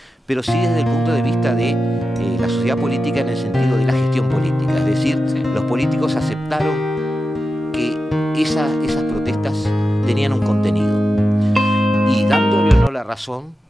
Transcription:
0.48 steel-string acoustic guitar A#2 F4
0.86 steel-string acoustic guitar A#3
1.24 steel-string acoustic guitar F3
1.62 steel-string acoustic guitar C#4
2.01 steel-string acoustic guitar A#2
2.39 steel-string acoustic guitar A#3
2.77 steel-string acoustic guitar F3
3.16 steel-string acoustic guitar C#4
3.54 steel-string acoustic guitar C3 G4
3.92 steel-string acoustic guitar C4
4.30 steel-string acoustic guitar D#3
4.68 steel-string acoustic guitar D#4
5.07 steel-string acoustic guitar C3
5.44 steel-string acoustic guitar C4
5.83 steel-string acoustic guitar D#3
6.21 steel-string acoustic guitar D#3
6.60 steel-string acoustic guitar D#3 G4
6.97 steel-string acoustic guitar A#3
7.35 steel-string acoustic guitar A#3
7.74 steel-string acoustic guitar D#4
8.11 steel-string acoustic guitar D#3
8.50 steel-string acoustic guitar A#3
8.89 steel-string acoustic guitar A#3
9.27 steel-string acoustic guitar G#2
9.65 steel-string acoustic guitar G#2 G#4
10.03 steel-string acoustic guitar C4
10.42 steel-string acoustic guitar G#3
10.80 steel-string acoustic guitar D#4
11.18 steel-string acoustic guitar G#2
11.56 steel-string acoustic guitar C4, electric slide guitar C5
11.94 steel-string acoustic guitar G#3
12.33 steel-string acoustic guitar D#4, electric slide guitar A#4
12.71 fingered electric bass A#1, steel-string acoustic guitar A#2, kick

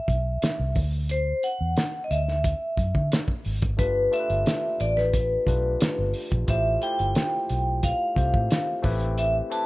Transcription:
Already playing: vibraphone E5
0.08 fingered electric bass B1, kick, closed hi-hat
0.42 muted fingered electric bass stroke, snare, closed hi-hat
0.60 fingered electric bass C2
0.75 fingered electric bass D2, kick, open hi-hat
1.09 vibraphone C5, closed hi-hat
1.43 vibraphone F#5, closed hi-hat
1.61 fingered electric bass E2
1.77 snare, closed hi-hat
2.04 vibraphone D#5
2.11 fingered electric bass D2, vibraphone E5, closed hi-hat
2.28 snare
2.44 kick, closed hi-hat
2.77 fingered electric bass F#2, kick, closed hi-hat
2.95 fingered electric bass D3, kick
3.12 snare, closed hi-hat
3.28 kick
3.45 fingered electric bass G#1, open hi-hat
3.62 kick, closed hi-hat
3.77 fingered electric bass G1, tine electric piano A3 D4 F4 G4 B4, vibraphone B4, kick, closed hi-hat
4.11 tine electric piano A3 D4 F4 G4 A4, vibraphone E5, closed hi-hat
4.20 tine electric piano B4
4.30 fingered electric bass G1, closed hi-hat
4.46 snare, closed hi-hat
4.80 fingered electric bass A1, vibraphone D5, closed hi-hat
4.97 vibraphone B4, snare
5.13 kick, closed hi-hat
5.46 fingered electric bass B1, tine electric piano A3 D4 F4 G4 B4, kick, closed hi-hat
5.81 muted fingered electric bass stroke, snare, closed hi-hat
5.98 fingered electric bass G1
6.14 open hi-hat
6.31 fingered electric bass A#1, kick, closed hi-hat
6.47 fingered electric bass A1, tine electric piano A3 E4 F4 G4 C5, vibraphone E5, kick, closed hi-hat
6.81 tine electric piano A3 E4 F4 G4 C5, vibraphone G5, closed hi-hat
6.99 fingered electric bass G1, closed hi-hat
7.15 snare, closed hi-hat
7.49 fingered electric bass B1, closed hi-hat
7.83 vibraphone F5, kick, closed hi-hat
8.15 fingered electric bass C2, tine electric piano A3 C4 F4 G4 C5, kick, closed hi-hat
8.34 fingered electric bass A2, kick
8.51 snare, closed hi-hat
8.82 fingered electric bass A1, tine electric piano A3 C4 E4 G4 B4, kick, open hi-hat
9.01 closed hi-hat
9.18 vibraphone E5, closed hi-hat
9.50 tine electric piano A3 C4 E4 G4 B4, vibraphone A5, closed hi-hat

